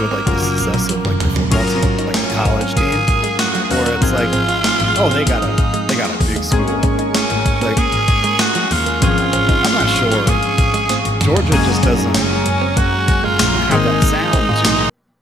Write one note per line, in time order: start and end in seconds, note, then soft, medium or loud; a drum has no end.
0.00 0.19 G#1 medium
0.00 0.23 G#3 medium
0.00 1.21 A#3 medium
0.00 0.24 C4 medium
0.00 0.24 D#4 medium
0.00 0.25 C5 medium
0.11 0.21 C4 medium
0.26 0.50 F#1 loud
0.26 1.49 F#3 medium
0.26 0.36 G#3 medium
0.26 1.49 C#4 medium
0.26 1.50 F4 medium
0.26 1.50 A#4 medium
0.26 kick medium
0.26 closed hi-hat medium
0.26 high tom medium
0.43 muted clean electric guitar stroke soft
0.43 high tom soft
0.58 0.82 A#1 medium
0.58 closed hi-hat medium
0.74 0.83 F#3 medium
0.74 closed hi-hat medium
0.74 mid tom medium
0.89 0.98 F3 medium
0.89 closed hi-hat medium
1.05 1.17 F1 medium
1.05 mid tom medium
1.20 1.33 C#2 medium
1.20 muted clean electric guitar stroke soft
1.20 closed hi-hat medium
1.20 floor tom medium
1.36 1.48 D#2 medium
1.36 1.45 F#3 medium
1.36 floor tom medium
1.51 1.75 G#1 medium
1.51 3.66 F#3 medium
1.51 3.67 C#4 medium
1.51 3.67 F4 medium
1.51 3.99 A#4 medium
1.51 3.67 A#4 medium
1.51 3.99 F5 medium
1.51 3.99 F6 medium
1.51 kick loud
1.51 closed hi-hat medium
1.51 crash medium
1.67 muted clean electric guitar stroke soft
1.67 closed hi-hat soft
1.83 2.07 G#1 medium
1.83 1.92 C#4 medium
1.83 kick medium
1.83 closed hi-hat medium
1.99 2.08 D#4 medium
1.99 closed hi-hat soft
2.14 2.23 C#4 medium
2.14 2.73 C#4 medium
2.14 snare loud
2.14 closed hi-hat medium
2.30 2.45 G#1 medium
2.30 closed hi-hat medium
2.45 2.69 G#2 loud
2.45 muted clean electric guitar stroke soft
2.45 kick medium
2.45 closed hi-hat medium
2.61 2.70 C4 medium
2.61 closed hi-hat soft
2.77 2.86 A#3 medium
2.77 3.36 G#4 loud
2.77 kick medium
2.77 closed hi-hat medium
2.92 3.04 G#1 medium
2.92 muted clean electric guitar stroke soft
2.92 closed hi-hat soft
3.08 3.32 G#2 medium
3.08 kick medium
3.08 closed hi-hat medium
3.23 3.33 G#3 medium
3.23 closed hi-hat medium
3.39 3.62 F#4 medium
3.39 snare loud
3.39 closed hi-hat medium
3.55 3.64 F#3 medium
3.55 closed hi-hat medium
3.64 3.73 G#4 medium
3.70 4.01 D#2 medium
3.70 4.02 F#3 soft
3.70 4.02 C#4 soft
3.70 4.02 F#4 medium
3.70 4.02 A#4 medium
3.70 4.02 F5 soft
3.70 muted clean electric guitar stroke soft
3.70 open hi-hat medium
3.86 3.95 A#3 medium
3.86 closed hi-hat medium
4.01 4.25 G#1 loud
4.01 6.47 F3 medium
4.01 6.48 C4 medium
4.01 6.48 D#4 medium
4.01 5.29 F4 loud
4.01 6.49 G#4 medium
4.01 6.49 F5 medium
4.01 6.49 D#6 medium
4.01 kick loud
4.01 closed hi-hat medium
4.17 muted clean electric guitar stroke soft
4.17 closed hi-hat soft
4.33 4.57 G#1 loud
4.33 4.42 C4 medium
4.33 closed hi-hat medium
4.49 4.58 F4 medium
4.49 closed hi-hat soft
4.64 4.73 D#4 medium
4.64 snare loud
4.64 closed hi-hat medium
4.80 4.92 G#1 loud
4.80 closed hi-hat medium
4.95 5.19 G#2 medium
4.95 muted clean electric guitar stroke soft
4.95 closed hi-hat medium
5.11 5.20 C4 medium
5.11 closed hi-hat soft
5.27 5.36 A#3 medium
5.27 6.21 D#4 medium
5.27 kick medium
5.27 closed hi-hat medium
5.42 5.54 G#1 medium
5.42 muted clean electric guitar stroke soft
5.42 closed hi-hat medium
5.58 5.82 G#2 medium
5.58 kick loud
5.58 closed hi-hat medium
5.74 5.83 G#3 medium
5.74 closed hi-hat medium
5.89 5.98 C4 medium
5.89 snare loud
5.89 closed hi-hat medium
6.05 closed hi-hat medium
6.20 6.44 D#2 medium
6.20 muted clean electric guitar stroke soft
6.20 kick medium
6.20 open hi-hat medium
6.36 6.45 G#3 medium
6.36 closed hi-hat medium
6.51 6.75 G#1 loud
6.51 8.98 G#3 medium
6.51 8.98 A#3 medium
6.51 6.59 C4 medium
6.51 8.99 G#4 medium
6.51 9.00 A#4 medium
6.51 9.00 G#5 medium
6.51 9.00 C#6 medium
6.51 kick loud
6.51 closed hi-hat medium
6.59 9.01 C#4 medium
6.67 muted clean electric guitar stroke soft
6.67 closed hi-hat soft
6.83 7.07 G#1 loud
6.83 6.92 C#4 medium
6.83 kick medium
6.83 closed hi-hat medium
6.99 7.08 D#4 medium
6.99 closed hi-hat medium
7.15 7.24 C#4 medium
7.15 7.80 C#4 medium
7.15 snare loud
7.15 closed hi-hat medium
7.30 7.42 G#1 medium
7.30 closed hi-hat medium
7.46 7.69 G#2 medium
7.46 muted clean electric guitar stroke soft
7.46 kick medium
7.46 closed hi-hat medium
7.61 7.71 C4 medium
7.61 closed hi-hat soft
7.77 7.86 A#3 medium
7.77 8.42 G#4 loud
7.77 kick medium
7.77 closed hi-hat medium
7.92 8.04 G#1 medium
7.92 muted clean electric guitar stroke soft
7.92 closed hi-hat soft
8.08 8.32 G#2 medium
8.08 kick loud
8.08 closed hi-hat medium
8.24 8.33 G#3 medium
8.24 closed hi-hat medium
8.39 8.74 F#4 loud
8.39 snare loud
8.39 closed hi-hat medium
8.55 8.64 F3 medium
8.55 closed hi-hat medium
8.71 8.94 D#2 medium
8.71 9.03 F4 medium
8.71 muted clean electric guitar stroke soft
8.71 open hi-hat medium
8.86 8.96 A#3 medium
8.86 closed hi-hat medium
9.01 9.26 G#1 loud
9.01 9.08 E3 medium
9.01 11.48 C4 medium
9.01 11.48 C#4 medium
9.01 10.30 F4 loud
9.01 11.50 G#4 medium
9.01 11.49 G#4 medium
9.01 11.50 F5 medium
9.01 11.50 C#6 loud
9.01 kick loud
9.01 closed hi-hat medium
9.07 11.51 F3 medium
9.18 muted clean electric guitar stroke soft
9.18 closed hi-hat medium
9.33 9.57 G#1 loud
9.33 9.42 C4 medium
9.33 closed hi-hat medium
9.49 9.58 D#4 medium
9.49 kick medium
9.49 closed hi-hat medium
9.65 9.74 C#4 medium
9.65 snare loud
9.65 closed hi-hat medium
9.65 tambourine medium
9.80 9.92 G#1 medium
9.80 closed hi-hat medium
9.96 10.19 G#2 loud
9.96 muted clean electric guitar stroke soft
9.96 closed hi-hat medium
10.11 10.21 C4 medium
10.11 closed hi-hat medium
10.27 10.58 G#2 loud
10.27 10.36 A#3 medium
10.27 11.22 G#4 loud
10.27 kick medium
10.27 closed hi-hat medium
10.43 muted clean electric guitar stroke soft
10.43 closed hi-hat medium
10.58 10.82 G#1 loud
10.58 kick loud
10.58 closed hi-hat medium
10.74 10.83 G#3 medium
10.74 closed hi-hat medium
10.89 11.01 G#1 soft
10.89 10.99 C4 medium
10.89 snare medium
10.89 closed hi-hat medium
11.05 11.17 G#1 medium
11.05 closed hi-hat medium
11.21 11.44 G#2 loud
11.21 muted clean electric guitar stroke soft
11.21 closed hi-hat medium
11.21 mid tom medium
11.36 11.46 G#3 medium
11.36 closed hi-hat medium
11.36 floor tom medium
11.51 11.76 F#1 loud
11.51 13.66 F#3 medium
11.51 13.67 G#3 medium
11.51 13.67 A#3 medium
11.51 13.67 C#4 medium
11.51 13.69 G#4 medium
11.51 13.68 G#4 medium
11.51 13.69 G#5 medium
11.51 13.69 A#5 loud
11.51 kick loud
11.51 closed hi-hat medium
11.51 crash medium
11.68 muted clean electric guitar stroke soft
11.83 11.92 C#4 medium
11.83 kick loud
11.83 closed hi-hat medium
11.99 12.11 F#2 medium
11.99 12.08 D#4 medium
12.14 12.38 F#1 loud
12.14 12.24 C#4 medium
12.14 12.80 C#4 medium
12.14 snare loud
12.14 closed hi-hat medium
12.14 tambourine medium
12.46 12.76 F#1 medium
12.46 muted clean electric guitar stroke soft
12.46 closed hi-hat medium
12.62 12.71 C4 medium
12.77 13.00 F#2 loud
12.77 12.86 A#3 medium
12.77 13.26 F#4 medium
12.77 kick medium
12.77 closed hi-hat medium
12.93 muted clean electric guitar stroke soft
13.08 kick loud
13.08 closed hi-hat medium
13.24 13.36 F#1 medium
13.24 13.33 G#3 medium
13.24 13.73 F4 loud
13.39 13.63 A#1 loud
13.39 snare loud
13.39 closed hi-hat medium
13.39 tambourine medium
13.55 13.64 F#3 medium
13.70 14.18 G#1 loud
13.70 14.90 D#3 medium
13.70 14.90 G#3 medium
13.70 14.90 A#3 medium
13.70 14.90 C4 medium
13.70 14.90 D#4 loud
13.70 14.90 G#4 medium
13.70 14.90 A#4 medium
13.70 14.90 G#5 medium
13.70 14.90 C6 medium
13.70 muted clean electric guitar stroke soft
13.70 closed hi-hat medium
13.86 13.96 A#3 medium
14.02 kick loud
14.02 closed hi-hat medium
14.18 muted clean electric guitar stroke soft
14.33 14.43 C4 medium
14.33 kick loud
14.33 closed hi-hat medium
14.49 14.61 G#2 loud
14.49 14.58 F4 medium
14.65 14.88 A#1 medium
14.65 14.74 D#4 medium
14.65 snare loud
14.65 closed hi-hat medium
14.65 tambourine medium